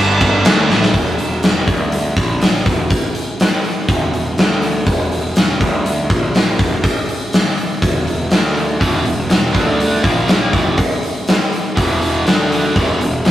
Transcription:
Already playing: G1 G2 D3
0.00 G3
0.20 kick, crash
0.45 D2 D3 A3 D4, snare, crash
0.70 A1 A2 E3 A3, snare
0.83 snare
0.93 E1, kick, open hi-hat
1.18 E1, open hi-hat
1.43 E1, snare, open hi-hat
1.68 D2, kick, open hi-hat
1.92 open hi-hat
2.17 A#1, kick, open hi-hat
2.41 snare, open hi-hat
2.66 E1, kick, open hi-hat
2.90 kick, open hi-hat
3.15 open hi-hat
3.40 snare, open hi-hat
3.64 open hi-hat
3.89 E1, kick, open hi-hat
4.14 open hi-hat
4.38 D2, snare, open hi-hat
4.51 snare
4.62 open hi-hat
4.87 E1, kick, open hi-hat
5.12 E1, open hi-hat
5.36 E1, snare, open hi-hat
5.61 D2, kick, open hi-hat
5.86 open hi-hat
6.10 A#1, kick, open hi-hat
6.35 snare, open hi-hat
6.59 E1, kick, open hi-hat
6.84 kick, open hi-hat
7.09 open hi-hat
7.33 snare, open hi-hat
7.58 open hi-hat
7.82 E1, kick, open hi-hat
8.07 open hi-hat
8.31 D2, snare, open hi-hat
8.45 snare
8.57 open hi-hat
8.80 E1 E2 B2 E3, kick, open hi-hat
9.05 E1 E2 B2, open hi-hat
9.29 E1 E2 B2, snare, open hi-hat
9.53 D2 D3 A3 D4, kick, open hi-hat
9.80 open hi-hat
10.03 A#1 A#2 F3 A#3, kick, open hi-hat
10.28 snare, open hi-hat
10.53 E1 E2 B2 E3, kick, open hi-hat
10.78 kick, open hi-hat
11.03 open hi-hat
11.28 snare, open hi-hat
11.52 open hi-hat
11.76 E1 E2 B2 E3, kick, open hi-hat
12.02 open hi-hat
12.26 D2 D3 A3 D4, snare, open hi-hat
12.52 open hi-hat
12.76 E1 E2 B2 E3, kick, open hi-hat
13.00 E1 E2 B2, open hi-hat
13.25 E1 E2 B2, snare, open hi-hat

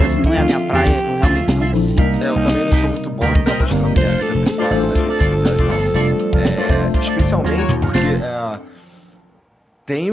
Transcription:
Already playing: F4
0.00 D2 D3 C4 D4 A4 C5 E5
0.05 F3
0.23 F4, muted clean electric guitar stroke, kick, closed hi-hat
0.36 D2 F4 C5 F5
0.48 snare, closed hi-hat
0.61 muted clean electric guitar stroke
0.72 E2 F4 G4 C5 E5, open hi-hat
0.86 muted clean electric guitar stroke, kick
0.98 muted clean electric guitar stroke, closed hi-hat
1.11 muted clean electric guitar stroke
1.21 D2 F4 C5 E5, kick, closed hi-hat
1.35 F4 C5 E5
1.47 C2, muted clean electric guitar stroke, snare, closed hi-hat
1.60 F4 C5 E5
1.72 A#1 F3 C4 D4 E4 A4, muted clean electric guitar stroke, snare, open hi-hat
1.85 muted clean electric guitar stroke, snare
1.97 C2 C3 G3 A#3 C4 D4 D#4 G4 A#4 F5, kick, closed hi-hat
2.04 D#4
2.13 snare
2.22 muted clean electric guitar stroke, closed hi-hat
2.36 C2 G4 A#4 F5
2.47 snare, closed hi-hat
2.61 muted clean electric guitar stroke
2.71 C2 G4 A#4 D#5, kick, open hi-hat
2.85 muted clean electric guitar stroke
2.96 muted clean electric guitar stroke, closed hi-hat
3.10 muted clean electric guitar stroke
3.20 D2 C4 G4 A#4 D#5 F5, closed hi-hat
3.34 G4 A#4 D#5, kick
3.46 C4 G4 A#4 D#5, snare, closed hi-hat
3.59 muted clean electric guitar stroke, kick
3.70 G1 G3 A#3 C4 D#4 A#4, muted clean electric guitar stroke, snare, open hi-hat
3.83 G4 A#4 D#5
3.95 F1 F3 A3 C4 D4 F4 A4 C5, muted clean electric guitar stroke, kick, crash
4.08 F4 A4 F5, snare
4.19 F4 A4 D5, closed hi-hat
4.34 F1, muted clean electric guitar stroke
4.45 A4, muted clean electric guitar stroke, snare, closed hi-hat
4.58 A3 D4 F4 A4 C5 D5
4.70 A1 A3 D4 F4 A4 C5 D5, open hi-hat
4.84 muted clean electric guitar stroke
4.95 A3 F4 D5, muted clean electric guitar stroke, kick, closed hi-hat
5.09 F4 A4 D5
5.19 G1 A3 F4 A4 D5, kick, closed hi-hat
5.33 muted clean electric guitar stroke
5.44 F1, muted clean electric guitar stroke, snare, closed hi-hat
5.58 A3 F4 D5, muted clean electric guitar stroke, kick
5.69 G1 F4 A4 D5, open hi-hat
5.84 muted clean electric guitar stroke, snare
5.94 F1 G3 D4 F4 A4 D5, closed hi-hat
6.00 A3
6.08 muted clean electric guitar stroke
6.19 muted clean electric guitar stroke, closed hi-hat
6.33 F1 F4 A4 F5, kick
6.44 muted clean electric guitar stroke, snare, closed hi-hat
6.57 A3 D4 F4 A4 C5 D5
6.69 F1 A3 D4 F4 A4 C5 D5, kick, open hi-hat
6.82 muted clean electric guitar stroke
6.94 A3 F4 D5, muted clean electric guitar stroke, kick, closed hi-hat
7.07 F4 A4 D5
7.19 G1 A3 F4 D5, muted clean electric guitar stroke, kick, closed hi-hat
7.32 muted clean electric guitar stroke
7.43 D#2 D#3 F#3 C#4 D#4 F4 F#4 C#5 F5, snare
7.57 A#3 F#4 C#5, muted clean electric guitar stroke
7.68 D#2, muted clean electric guitar stroke, mid tom
7.82 F#4 C#5 F5, floor tom
7.93 F1 F3 A3 C4 D4 F4 A4 C5, snare, china

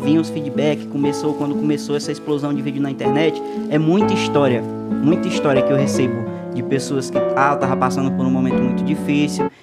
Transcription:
0.02 A2 B4
0.54 A3
1.03 A3 C#4 A4
1.54 A3
2.03 E3
2.54 A3
3.04 A3 C#4 G#4
3.56 A3
4.00 A2 C#4 A4
4.46 A3
4.90 A3 C#4
5.11 E4 C#5
5.34 A3 D4 B4
5.56 F#4 D5
5.78 G#2 C#5
5.85 B4
5.94 F4 C#5
6.26 F3
6.70 F3 B3
7.15 F3 F#4 D5
7.61 F#2 F#4 C#5
8.06 F#3
8.51 F#3 A3 D4 B4
8.97 F#3
9.39 C#3 C#4 A4

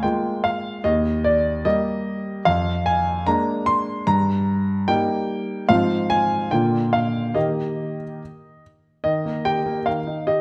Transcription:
0.03 G#3 A#3 F4 G5
0.44 F5
0.84 D#2 D#5
1.24 D5
1.65 G3 A#3 G4 D#5
2.45 F2 F5
2.86 G#5
3.27 G#3 A#3 D4 A#5
3.66 C6
4.07 G2 A#5
4.88 G3 A#3 D#4 G5
5.69 G#2 F3 C4 F4 F5
6.10 G#5
6.51 A#2 D3 A#3 F4 G5
6.93 F5
7.35 D#3 A#3 G4 D#5
9.04 D#3 D#5
9.25 A#3
9.45 G4 G5
9.66 A#3
9.86 D#3 F5
10.07 D#4
10.27 G4 D#5

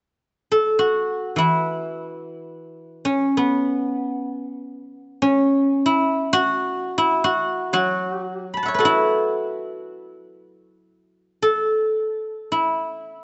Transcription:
0.52 A4
0.79 F#4
1.36 E3 E4
3.05 C#4
3.37 B3
5.22 C#4
5.86 E4
6.33 F#4
6.98 E4
7.24 F#4
7.73 F#3 F#4
8.54 A5 B5
8.63 E5 F#5
8.68 C#5
8.74 B4
8.79 F#4 A4
8.85 E4
11.42 A4
12.52 E4

